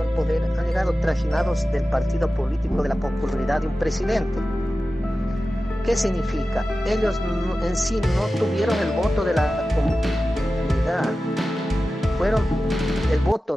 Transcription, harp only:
X:1
M:4/4
L:1/8
Q:"Swing 16ths" 1/4=90
K:Am
V:1 name="Harp"
z8 | z A e z G E2 e | z A e z G E2 e | A2 A z e A z A |
A2 A z e A z A |]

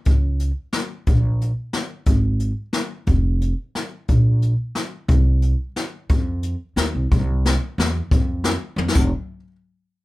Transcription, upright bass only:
X:1
M:3/4
L:1/8
Q:"Swing" 1/4=179
K:Cphr
V:1 name="Upright bass" clef=bass
D,,4 z2 | B,,,4 z2 | A,,,4 z2 | F,,,4 z2 |
B,,,4 z2 | C,,4 z2 | F,,4 E,, C,, | C,,4 =E,,2 |
F,,4 F,, F,,, | z6 |]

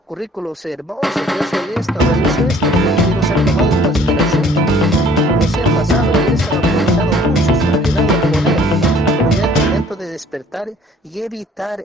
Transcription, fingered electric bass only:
X:1
M:4/4
L:1/16
Q:1/4=123
K:Ddor
V:1 name="Fingered electric bass" clef=bass
z16 | D,,2 z D,, z2 G,,2 A,,,3 D,,3 F,, z | D,,2 z D,3 G,,2 D,,2 z A,,,2 z A,,,2 | D,,2 z D,, z2 G,,2 A,,,3 D,,3 F,, z |
D,,2 z D,3 G,,2 D,,2 z A,,,2 z D,,2 | z16 |]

